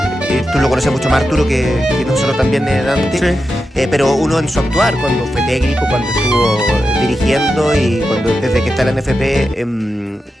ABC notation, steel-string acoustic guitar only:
X:1
M:4/4
L:1/8
Q:"Swing" 1/4=226
K:Amix
V:1 name="Steel-string acoustic guitar"
[D,A,=CFA] z [D,A,CFA] z [D,A,CFA] z [D,A,CFA] [CFA] | [^D,F,^B,^DA] z [D,F,B,DA] z [D,F,B,DA] z [D,F,B,DA] [B,DA] | [E,G,CEA] z [E,G,CEA] z [E,G,CEA] z [E,G,CEA] [CEA] | [C,E,B,C^G] z [C,E,B,CG] z [E,^A,DF] z [E,A,DF] [A,DF] |
[B,,F,A,DF] z [B,,F,A,DF] z [B,,F,A,DF] z [B,,F,A,DF] [A,DF] | [E,B,D^G] z [E,B,DG] z [E,B,DG] z [E,B,DG] [B,DG] | [E,G,CEA] z [E,G,CEA] z [E,G,CEA] z [E,G,CEA] [CEA] | [E,G,CEA] z [E,G,CEA] z [E,G,CEA] z [E,G,CEA] [CEA] |
[E,G,CEA] z [E,G,CEA] z [E,G,CEA] z [E,G,CEA] [CEA] |]